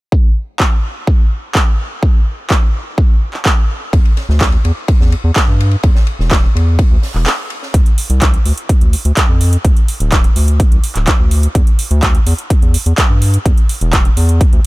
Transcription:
0.12 kick
0.60 kick, clap
1.07 kick
1.55 kick, clap
2.03 kick
2.50 kick, clap
2.98 kick
3.34 clap
3.45 kick, clap
3.93 E2, kick, ride
4.05 ride
4.17 snare, ride
4.29 D2, snare
4.41 kick, snare, clap, ride
4.52 ride
4.65 E2, ride
4.88 kick, ride
5.00 E2, snare
5.12 ride
5.24 E2
5.36 kick, snare, clap, ride
5.48 G2
5.60 ride
5.71 ride
5.83 E2, kick, ride
5.95 snare
6.07 ride
6.19 E1, snare
6.31 kick, snare, clap, ride
6.55 E2, ride
6.79 kick, ride
6.91 D2
7.03 snare, open hi-hat
7.15 E1, clap
7.26 snare, clap, ride
7.50 ride
7.63 snare
7.74 D2, kick, closed hi-hat
7.86 closed hi-hat
7.98 open hi-hat
8.10 C2, closed hi-hat
8.22 kick, clap, closed hi-hat
8.34 closed hi-hat
8.45 D2, open hi-hat
8.58 closed hi-hat
8.69 kick, closed hi-hat
8.81 D2, closed hi-hat
8.93 open hi-hat
9.05 D2, closed hi-hat
9.17 kick, clap, closed hi-hat
9.29 F2
9.41 open hi-hat
9.53 closed hi-hat
9.65 D2, kick, closed hi-hat
9.77 closed hi-hat
9.88 open hi-hat
10.00 D1, closed hi-hat
10.12 kick, clap, closed hi-hat
10.24 closed hi-hat
10.36 D2, open hi-hat
10.48 closed hi-hat
10.60 kick, closed hi-hat
10.72 C2, closed hi-hat
10.84 open hi-hat
10.96 D1, clap, closed hi-hat
11.07 kick, clap, closed hi-hat
11.19 D2
11.31 open hi-hat
11.43 closed hi-hat
11.55 E2, kick, closed hi-hat
11.67 closed hi-hat
11.79 open hi-hat
11.91 D2, closed hi-hat
12.03 kick, clap, closed hi-hat
12.15 closed hi-hat
12.26 E2, open hi-hat
12.38 closed hi-hat
12.50 kick, closed hi-hat
12.62 E2, closed hi-hat
12.74 open hi-hat
12.86 E2, closed hi-hat
12.98 kick, clap, closed hi-hat
13.10 G2
13.22 open hi-hat
13.34 closed hi-hat
13.45 E2, kick, closed hi-hat
13.58 closed hi-hat
13.69 open hi-hat
13.81 E1, closed hi-hat
13.93 kick, clap, closed hi-hat
14.05 closed hi-hat
14.17 E2, open hi-hat
14.29 closed hi-hat
14.41 kick, closed hi-hat
14.53 D2, closed hi-hat

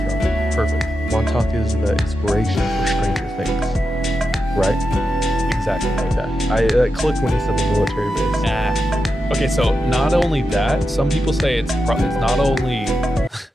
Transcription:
Already playing: G1 D3 G3 A3 B3 D4 E4 G4 B4 E5
0.09 cabasa
0.20 D2 F#3 A3 D4 E4 F#4 C#5, kick, cabasa
0.25 C#5
0.51 cabasa
0.68 cabasa
0.81 finger snap, kick, cabasa
1.08 D2 A3 D4 E4, cabasa
1.12 F#4 C#5
1.27 cabasa, low woodblock
1.40 kick, cabasa
1.69 cabasa
1.86 cabasa
1.99 finger snap, kick, cabasa
2.28 A1 F#5, cabasa, low woodblock
2.44 F#2, cabasa
2.55 E1 E3 F#3 G3 B3 C#4 E4 G5, kick, crash, cabasa
2.60 B4
2.87 open hi-hat, cabasa
3.03 cabasa
3.15 F#5, finger snap, kick, cabasa
3.43 E1 G3 C#4 E4 F#4, open hi-hat, cabasa
3.48 B4
3.62 cabasa, low woodblock
3.74 E5, kick, cabasa
4.04 open hi-hat, cabasa
4.21 cabasa, low woodblock
4.33 G5, finger snap, kick, cabasa
4.62 A5, open hi-hat, cabasa
4.80 cabasa
4.91 G3 C#4 E4, kick, cabasa
4.95 F#4 B4
5.22 open hi-hat, cabasa
5.39 cabasa
5.52 finger snap, kick, cabasa
5.79 E1 G3 C#4 E4, open hi-hat, cabasa
5.83 F#4 B4
5.98 cabasa, low woodblock
6.11 kick, cabasa
6.40 open hi-hat, cabasa
6.57 cabasa
6.69 finger snap, kick, cabasa
6.99 F#1 G5, open hi-hat, cabasa, low woodblock
7.15 cabasa
7.27 G1 A3 D4 E4 G4, kick, cabasa
7.31 G4 B4 A5
7.58 open hi-hat, cabasa
7.74 cabasa
7.87 B5, finger snap, kick, cabasa
8.15 G1 A3 D4 E4 G4, open hi-hat, cabasa
8.20 B4
8.34 cabasa, low woodblock
8.46 A5, kick, cabasa
8.76 open hi-hat, cabasa
8.92 cabasa, low woodblock
9.05 E5, finger snap, kick, cabasa
9.34 open hi-hat, cabasa
9.51 cabasa
9.61 A3 D4 E4 G5, kick, cabasa
9.65 G4 B4
9.93 open hi-hat, cabasa
10.09 cabasa
10.22 finger snap, kick, cabasa
10.49 G1 A3 D4 E4 G4, open hi-hat, cabasa
10.55 B4
10.68 cabasa, low woodblock
10.81 kick, cabasa
11.11 open hi-hat, cabasa
11.27 cabasa
11.40 finger snap, kick, cabasa
11.69 A1 F#5, open hi-hat, cabasa, low woodblock
11.86 cabasa
11.96 E1 G3 C#4 E4, kick, cabasa
12.00 F#3 B4 G5
12.16 B4
12.28 B4, open hi-hat, cabasa
12.45 cabasa
12.57 F#4 F#5, finger snap, kick, cabasa
12.84 E1 G3 C#4 E4 F#4, open hi-hat, cabasa
12.89 B4
13.03 cabasa, low woodblock
13.16 C#5 E5, kick, cabasa

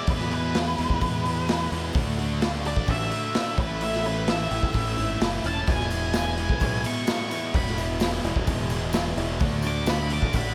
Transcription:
0.07 E2 B2 E3 G#3 B3 E4 G#4 B4, kick, open hi-hat
0.20 snare
0.31 E2 B2 E3 G#3 B3 E4 G#4 B4, open hi-hat
0.55 E2 B2 E3 G#3 B3 E4 G#4, snare, open hi-hat
0.77 E2 B2 E3 G#3 B3 E4 G#4, open hi-hat
0.90 E2, kick
1.01 E2 B2 E3 G#3 B3 E4 G#4, kick, open hi-hat
1.24 E2 B2 E3 G#3 B3 E4 G#4, open hi-hat
1.49 E2 B2 E3 G#3 B3 E4 G#4, snare, open hi-hat
1.70 E2 B2 E3 G#3 B3 E4 G#4, open hi-hat
1.95 D2 D3 A3 D4 F#4, kick, open hi-hat
2.18 D3 A3 D4 F#4, open hi-hat
2.41 D3 A3 D4 F#4, snare, open hi-hat
2.65 D3 A3 D4 F#4 D5, open hi-hat
2.76 A1, kick
2.88 A1 D3 A3 D4 F#4 E5, kick, open hi-hat
3.11 D3 A3 D4 F#4, open hi-hat
3.35 D3 A3 D4 F#4, snare, open hi-hat
3.58 A1 A2 E3 A3 C#4 E4 B4, kick, open hi-hat
3.81 A2 E3 A3 C#4 E4 E5, open hi-hat
3.93 snare
4.04 A2 E3 A3 C#4 E4 B4, open hi-hat
4.27 A2 E3 A3 C#4 E4 E5, snare, open hi-hat
4.51 A1 A2 E3 A3 C#4 E4, open hi-hat
4.63 A1, kick
4.74 A1 A2 E3 A3 C#4 E4, kick, open hi-hat
4.97 G#1 A2 E3 A3 C#4 E4, open hi-hat
5.20 F#1 A2 E3 A3 C#4 E4, snare, open hi-hat
5.44 E1 A2 E3 A3 C#4 E4 A5, open hi-hat
5.67 E1 E2 B2 E3 G#3 B3 E4 G#5, kick, open hi-hat, tambourine
5.80 snare
5.90 E2 B2 E3 G#3 B3 E4, open hi-hat, tambourine
6.13 E2 B2 E3 G#3 B3 E4 G#5, snare, open hi-hat, tambourine
6.38 E2 B2 E3 G#3 B3 E4, open hi-hat, tambourine
6.49 B1, kick
6.61 B1 E2 B2 E3 G#3 B3 E4, kick, open hi-hat, tambourine
6.84 E2 B2 E3 G#3 B3 E4 C#6, open hi-hat, tambourine
7.07 E2 B2 E3 G#3 B3 E4, snare, open hi-hat, tambourine
7.31 E2 B2 E3 G#3 B3 E4, open hi-hat, tambourine
7.53 E1 E2 B2 E3 G#3 B3 E4 B5, kick, open hi-hat, tambourine
7.67 snare
7.77 E2 B2 E3 G#3 B3 E4, open hi-hat, tambourine
8.00 E2 B2 E3 G#3 B3 E4, snare, open hi-hat, tambourine
8.23 E1 E2 B2 E3 G#3 B3 E4, open hi-hat, tambourine
8.36 E1, kick
8.46 E1 E2 B2 E3 G#3 B3 E4, kick, open hi-hat, tambourine
8.70 E2 B2 E3 G#3 B3 E4, open hi-hat, tambourine
8.93 E2 B2 E3 G#3 B3 E4, snare, open hi-hat, tambourine
9.17 E1 E2 B2 E3 G#3 B3 E4, open hi-hat
9.40 D2 D3 A3 D4 F#4, kick, open hi-hat, tambourine
9.62 D3 A3 D4 F#4, open hi-hat, tambourine
9.67 D6
9.86 D3 A3 D4 F#4 B5, snare, open hi-hat, tambourine
10.09 D3 A3 D4 F#4 D6, open hi-hat, tambourine
10.22 A1, kick
10.33 A1 D3 A3 D4 F#4 B5, kick, open hi-hat, tambourine

